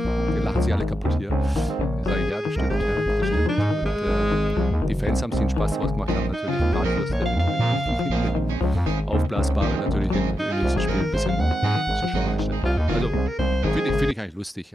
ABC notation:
X:1
M:4/4
L:1/16
Q:"Swing 16ths" 1/4=119
K:Abmix
V:1 name="Alto saxophone"
B,6 z8 z2 | A2 A2 B A4 A2 E3 A,2- | A,6 z8 z2 | z2 E F2 A B2 d f f6- |
f2 z12 z2 | z2 E F2 A B2 c f g6- | g2 z2 F E F A2 B c2 A4 |]
V:2 name="Clean electric guitar"
z16 | z16 | z16 | [F,CDA] z2 [CDA] z2 [F,CDA] z4 z [F,CA] z3 |
[F,CDA] z2 [CDA] z2 [CDA] z4 z [F,CDA] z3 | [G,CEA] z2 [CEA] z2 [G,CEA] z4 z [G,CEA] z3 | [G,CEA] z2 [CEA] z2 [G,CEA] z4 z [G,CEA] z3 |]
V:3 name="Tine electric piano"
z8 z2 a2 f2 d2 | z16 | z12 a4 | z16 |
z16 | z16 | z16 |]
V:4 name="Tine electric piano" clef=bass
z [E,A,C]2 z4 z [E,A,C] z [E,A,C] z2 [E,A,C] z2 | [E,A,C] z3 [E,A,C]2 z4 [E,A,E]2 z4 | z [E,A,C]2 z4 z [E,A,C] z [E,A,C] z2 [E,A,C] z2 | [E,A,C] z3 [E,A,C]2 z4 [E,A,C]2 z4 |
z [E,A,C]2 z4 z [E,A,C] z [E,A,C] z2 [E,A,C] z2 | [E,A,C] z3 [E,A,C]2 z4 [E,A,C]2 z4 | z [E,A,C]2 z4 z [E,A,C] z [E,A,C] z2 [E,A,C] z2 |]
V:5 name="Clean electric guitar" clef=bass
z2 E,2 F,2 E,2 D,2 D,2 E,2 D,2 | G,2 z E,2 z2 E,2 G,2 F,2 E,2 z | z2 E,2 F,2 E,2 C,2 C,2 E,2 D,2 | F,2 z D,2 F,2 D,2 F,2 E,2 D,2 F,- |
F, z E,2 F,2 E,2 D,2 D,2 E,2 D,2 | G,2 z3 G,2 E,2 G,2 z2 E,2 F,- | F, z E,2 z2 E,2 C,2 C,2 E,2 D,2 |]
V:6 name="FM bass" clef=bass
B,,,4 D,, F,, A,,,2 E,, z D,,2 B,,, z B,,,2 | A,,,2 z2 C,, A,,, A,,, A,,, A,,,2 E,, z A,, z A,,, A,,, | A,,,4 C,, E,, G,,,2 C,, z C,,2 A,,, z A,,,2 | B,,,2 z2 E,, B,,, B,,, B,,, B,,,2 F,, z B,, z B,,, B,,, |
B,,,4 D,, F,, A,,,2 E,, z D,,2 B,,, z B,,,2 | A,,,2 z2 C,, A,,, A,,, A,,, A,,,2 E,, z A,, z A,,, A,,, | A,,,4 C,, E,, G,,,2 C,, z C,,2 A,,, z A,,,2 |]